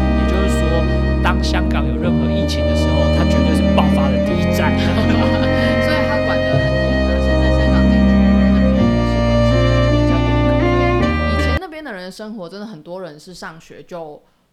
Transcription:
0.00 1.97 C2 medium
0.00 1.98 C2 medium
0.00 0.19 D#4 medium
0.00 1.42 G4 medium
0.00 1.81 D#5 medium
0.00 1.58 G5 medium
0.06 0.38 A#3 medium
0.27 0.58 A#4 medium
0.45 0.76 A#3 medium
0.66 0.97 D#4 soft
0.84 1.04 F4 soft
1.05 1.36 D#4 medium
1.25 1.56 A#3 medium
1.44 1.75 D#4 medium
1.64 1.94 A#3 medium
1.84 2.03 A#4 medium
2.00 4.30 D#2 medium
2.00 4.25 D#2 medium
2.00 4.23 D5 medium
2.23 2.52 D5 medium
2.42 2.71 D4 medium
2.61 2.90 D5 medium
2.79 3.08 D#4 medium
2.99 3.28 D5 medium
3.15 4.27 G3 loud
3.15 3.46 D4 medium
3.36 3.54 C4 medium
3.54 3.83 D4 medium
3.74 3.91 C4 medium
3.92 4.21 D4 medium
4.11 4.29 D5 medium
4.26 6.55 F1 medium
4.26 5.03 G#3 loud
4.26 8.73 D#5 medium
4.30 6.50 F2 medium
4.48 4.77 C5 medium
4.66 4.96 C4 medium
4.84 5.14 C5 medium
5.02 5.41 A#3 loud
5.02 5.33 D#4 medium
5.21 5.51 C5 medium
5.39 6.52 C4 loud
5.39 5.70 C4 medium
5.57 5.77 A#3 medium
5.76 6.07 C4 medium
5.95 6.15 A#3 medium
6.14 6.45 C4 medium
6.34 6.53 C5 medium
6.53 8.73 C2 medium
6.53 8.79 C2 medium
6.72 7.02 C5 medium
6.89 7.20 C4 medium
7.08 7.39 C5 medium
7.29 7.58 D#4 medium
7.48 7.77 C5 medium
7.65 8.79 G3 loud
7.65 7.95 C4 medium
7.84 8.03 A#3 medium
8.04 8.33 C4 medium
8.23 8.41 A#3 medium
8.42 8.71 C4 medium
8.62 8.79 C5 medium
8.76 11.02 A#1 medium
8.76 10.98 A#1 medium
8.76 9.53 A#3 loud
8.76 10.96 D5 medium
8.97 9.26 D5 medium
9.15 9.45 D4 medium
9.34 9.64 D5 medium
9.51 9.89 C4 loud
9.51 9.83 F4 medium
9.71 10.01 D5 medium
9.88 10.63 D4 loud
9.88 10.20 D4 medium
10.08 10.27 C4 medium
10.27 10.56 D4 medium
10.45 10.64 C4 medium
10.62 10.94 D4 medium
10.62 11.02 F4 loud
10.80 11.00 D5 medium
10.99 11.57 D#2 medium
10.99 11.57 G4 loud
10.99 11.10 D5 medium
11.19 11.49 D5 medium
11.38 11.57 D4 medium
11.38 11.47 D5 medium

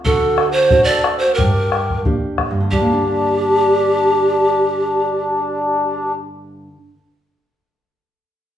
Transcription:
0.04 0.69 D3 medium
0.04 0.51 F#4 medium
0.04 0.51 A4 loud
0.04 bombo low medium
0.38 bombo rim medium
0.52 0.84 F#4 medium
0.52 0.86 C5 medium
0.71 1.25 A3 medium
0.71 1.25 D4 soft
0.71 1.25 F#4 medium
0.71 bombo low medium
0.84 1.20 A4 medium
0.84 1.20 D5 loud
1.04 bombo rim medium
1.19 1.37 F#4 medium
1.19 1.36 C5 medium
1.34 2.03 G4 medium
1.34 2.03 A#4 medium
1.38 2.03 G2 medium
1.38 bombo low medium
1.72 bombo rim medium
1.90 bombo low medium
2.05 2.58 A#3 medium
2.05 2.58 D4 soft
2.05 2.59 G4 medium
2.05 bombo low medium
2.38 bombo rim medium
2.38 bombo low soft
2.51 6.67 G2 medium
2.60 6.76 D3 medium
2.71 2.81 G3 medium
2.71 6.12 D4 medium
2.71 6.12 G4 loud
2.71 bombo low medium
2.81 6.87 A#3 medium
2.92 6.93 D4 medium

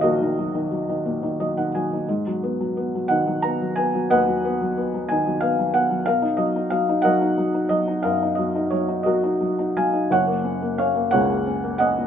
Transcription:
0.00 2.09 D#2 medium
0.00 1.02 A#2 medium
0.00 0.21 D#3 soft
0.00 0.39 F#3 medium
0.00 0.03 F#4 medium
0.00 1.68 F#4 soft
0.00 0.03 A#4 medium
0.00 1.68 A#4 soft
0.00 2.08 C#5 medium
0.00 1.40 D#5 medium
0.00 2.09 F5 medium
0.04 2.03 A#1 medium
0.21 0.53 D#3 soft
0.39 0.70 F#3 soft
0.55 0.88 D#3 soft
0.71 1.38 F#3 soft
0.89 1.21 D#3 soft
1.05 2.04 A#2 medium
1.23 1.56 D#3 soft
1.40 1.73 F#3 soft
1.40 1.55 D#5 soft
1.57 1.92 D#3 soft
1.57 1.73 F#5 soft
1.75 2.07 F#3 soft
1.75 2.06 G#5 soft
1.93 2.08 D#3 soft
2.09 4.07 G#2 soft
2.27 2.59 F#3 soft
2.43 2.75 B3 soft
2.61 2.94 F#3 soft
2.77 3.42 B3 soft
2.95 3.26 F#3 soft
3.08 5.06 D#3 medium
3.08 3.43 F#5 medium
3.27 3.60 F#3 soft
3.42 3.76 B3 soft
3.42 3.74 A#5 medium
3.61 3.93 F#3 soft
3.76 4.43 B3 soft
3.76 4.11 G#5 medium
3.95 4.27 F#3 soft
4.10 6.03 D#2 medium
4.10 5.05 B4 medium
4.10 5.05 D#5 medium
4.10 5.12 F#5 medium
4.28 4.60 F#3 soft
4.45 4.76 B3 soft
4.61 4.93 F#3 soft
4.78 5.41 B3 soft
4.94 5.25 F#3 soft
5.09 6.05 D#3 medium
5.09 5.42 G#5 medium
5.27 5.58 F#3 soft
5.41 5.73 B3 soft
5.41 5.74 F5 medium
5.59 5.89 F#3 soft
5.74 6.06 B3 soft
5.74 6.07 F#5 medium
5.91 6.06 F#3 soft
6.06 8.00 B2 medium
6.06 7.01 A#4 medium
6.06 6.40 F5 medium
6.22 6.54 D#4 soft
6.37 6.70 F#3 soft
6.37 6.68 D#5 medium
6.56 6.88 D#4 soft
6.70 7.04 F#3 soft
6.70 7.05 F5 medium
6.89 7.20 D#4 soft
7.02 7.36 F#3 medium
7.02 8.00 A#4 medium
7.02 7.68 D#5 medium
7.02 7.71 F#5 medium
7.21 7.53 D#4 soft
7.38 7.69 F#3 soft
7.54 7.86 D#4 soft
7.69 8.37 F#3 soft
7.69 8.04 D#5 medium
7.88 8.21 D#4 soft
8.03 10.07 F#2 medium
8.03 9.03 A#4 medium
8.03 8.38 F5 medium
8.22 8.54 D#4 soft
8.35 8.71 F#3 soft
8.35 8.72 D#5 medium
8.55 8.87 D#4 soft
8.70 9.05 F#3 soft
8.70 9.07 C#5 medium
8.88 9.22 D#4 soft
9.03 9.40 F#3 medium
9.03 10.06 F#4 soft
9.03 10.06 A#4 soft
9.03 9.79 D#5 medium
9.23 9.57 D#4 soft
9.41 9.75 F#3 soft
9.59 9.92 D#4 soft
9.77 10.10 F#3 soft
9.77 10.08 F5 medium
9.77 10.09 G#5 medium
9.93 10.10 D#4 soft
10.11 12.06 F#1 medium
10.11 12.06 F#2 medium
10.11 10.75 C#5 medium
10.11 10.81 F#5 medium
10.27 10.61 A#3 soft
10.44 10.77 C#4 soft
10.62 10.94 A#3 soft
10.78 11.45 C#4 soft
10.78 11.10 C#5 medium
10.78 11.13 F5 medium
10.95 11.29 A#3 soft
11.11 12.06 C#2 medium
11.11 12.06 C#3 medium
11.11 11.75 C#5 medium
11.11 11.75 F#5 medium
11.30 11.62 A#3 soft
11.47 11.78 C#4 soft
11.64 12.06 A#3 soft
11.78 12.06 C#4 soft
11.78 12.06 D#5 medium
11.78 12.06 F#5 medium
11.98 12.06 A#2 soft

